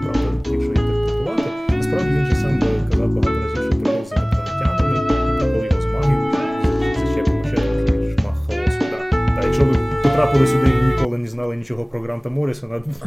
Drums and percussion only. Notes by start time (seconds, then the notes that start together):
0.02 high conga, shaker
0.14 snare, closed hi-hat, shaker
0.32 high conga, shaker
0.45 closed hi-hat, low conga, shaker
0.64 shaker
0.76 kick, closed hi-hat, shaker
0.94 shaker
1.07 closed hi-hat, high conga, low conga, shaker
1.26 shaker
1.38 snare, closed hi-hat, shaker
1.57 shaker
1.69 kick, closed hi-hat, low conga, shaker
1.87 shaker
1.99 closed hi-hat, shaker
2.18 shaker
2.30 kick, closed hi-hat, shaker
2.50 high conga, shaker
2.61 snare, closed hi-hat, shaker
2.79 high conga, shaker
2.92 kick, closed hi-hat, low conga, shaker
3.11 shaker
3.23 kick, closed hi-hat, shaker
3.41 shaker
3.55 closed hi-hat, high conga, low conga, shaker
3.71 kick, closed hi-hat, shaker
3.85 snare, closed hi-hat, shaker
4.04 shaker
4.16 kick, closed hi-hat, low conga, shaker
4.32 kick, closed hi-hat, shaker
4.46 closed hi-hat, shaker
4.65 kick, shaker
4.78 kick, closed hi-hat, shaker
4.95 closed hi-hat, high conga, shaker
5.09 snare, closed hi-hat, shaker
5.26 high conga, shaker
5.39 closed hi-hat, low conga, shaker
5.58 shaker
5.71 kick, closed hi-hat, shaker
5.89 shaker
6.02 closed hi-hat, high conga, low conga, shaker
6.20 shaker
6.33 snare, closed hi-hat, shaker
6.52 shaker
6.64 kick, open hi-hat, low conga, shaker
6.82 shaker
6.94 closed hi-hat, shaker
7.12 shaker
7.25 kick, closed hi-hat, shaker
7.44 high conga, shaker
7.56 snare, closed hi-hat, shaker
7.74 high conga, shaker
7.87 kick, closed hi-hat, low conga, shaker
8.05 shaker
8.17 kick, closed hi-hat, shaker
8.36 shaker
8.49 closed hi-hat, high conga, low conga, shaker
8.67 kick, shaker
8.80 snare, closed hi-hat, shaker
8.99 shaker
9.12 kick, closed hi-hat, low conga, shaker
9.28 kick, shaker
9.42 closed hi-hat, shaker
9.60 kick, shaker
9.73 kick, closed hi-hat, shaker
9.91 high conga, shaker
10.04 snare, closed hi-hat, shaker
10.22 high conga, shaker
10.34 closed hi-hat, low conga, shaker
10.53 shaker
10.66 kick, closed hi-hat, shaker
10.84 shaker
10.97 closed hi-hat, high conga, low conga, shaker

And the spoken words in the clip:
правда, якщо інтерпретувати. Насправді він же сам казав багато разів, що прикол з інопланетянами, прикол його з магією, ми ще зачепимо ще, тому що він же ж маг хаосу. Да. Да, Якщо ви потрапили сюди і ніколи не знали нічого про Гранта Моррісона,